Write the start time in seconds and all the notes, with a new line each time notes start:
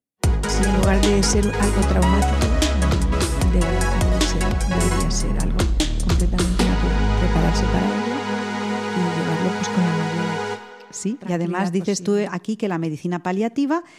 0.24 G#1 G#3 F#4 G#4 A#4 B4 F#5, kick, closed hi-hat
0.34 G#4
0.43 G#3 G#4 A#4 B4 F#5, closed hi-hat
0.54 G#3 F#4 G#4 A#4 B4 F#5
0.63 G#4 G#5, closed hi-hat
0.74 G#3 G#4 A#4 B4 D#5
0.83 G#3 F#4 G#4 A#4 B4 D#5 F#5, kick, closed hi-hat
0.93 G#4 D#5
1.03 G#3 F#4 G#4 A#4 B4 F#5, snare, closed hi-hat
1.13 G#4
1.23 G#3 G#4 A#4 B4 F#5, closed hi-hat
1.33 G#3 F#4 G#4 A#4 B4 G#5, kick
1.43 G#4 G#5, closed hi-hat
1.53 G#3 G#4 A#4 B4 F#5
1.63 F#4, open hi-hat
1.73 G#3 G#4 A#4 B4 F#5
1.82 C#2 C#3 B3 C#4 D#4 E4 G#4 B4 D#5 E5, closed hi-hat
1.93 B4
2.02 C#4 G#4 B4 C#5 D#5 E5 B5, closed hi-hat
2.13 C#4 G#4 B4 D#5 E5
2.22 B4 F#5, closed hi-hat
2.32 C#4 G#4 B4 C#5 D#5 E5
2.42 C#4 G#4 B4 D#5 E5, kick, snare, closed hi-hat
2.52 B4
2.62 C#4 G#4 B4 D#5 E5, snare, closed hi-hat
2.72 B4
2.82 C#4 G#4 B4 C#5 D#5 E5, closed hi-hat
2.92 C#4 G#4 B4 D#5 E5, kick, snare
3.02 B4, closed hi-hat
3.12 C#4 G#4 B4 C#5 D#5 E5
3.22 G#4, kick, snare, open hi-hat
3.32 C#4 G#4 B4 D#5 E5
3.41 F#1 F#3 F#4 B4 C#5 E5 G#5 B5, kick, closed hi-hat
3.52 B4
3.61 F#4 C#5 E5 G#5 B5, closed hi-hat
3.71 F#4 C#5 E5 G#5 B5
3.81 B4 G#5, closed hi-hat
3.91 F#4 C#5 E5 G#5 A#5
4.01 F#4 C#5 D#5 E5 G#5 B5, kick, closed hi-hat
4.11 B4 D#5
4.21 F#4 C#5 E5 G#5 B5, snare, closed hi-hat
4.31 B4
4.41 F#4 C#5 E5 G#5 B5, closed hi-hat
4.51 F#4 C#5 E5 G#5 C#6, kick
4.61 B4 G#5, closed hi-hat
4.71 F#4 C#5 E5 G#5 B5
4.80 F#4, open hi-hat
4.91 F#4 B4 C#5 E5 G#5 B5 C#6
5.00 D#1, closed hi-hat
5.20 closed hi-hat
5.40 closed hi-hat
5.60 kick, snare, closed hi-hat
5.80 snare, closed hi-hat
6.00 closed hi-hat
6.10 kick, snare
6.20 closed hi-hat
6.39 kick, snare, open hi-hat
6.59 G#1 G#3 B3 F#4 G#4 A#4 B4 F#5 A#5, snare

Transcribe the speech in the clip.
Si en lugar de ser algo traumático, mm, debe, debe ser, debería ser algo completamente natural, prepararse para ello y llevarlo pues con la mayor Sí, y además dices tú aquí que la medicina paliativa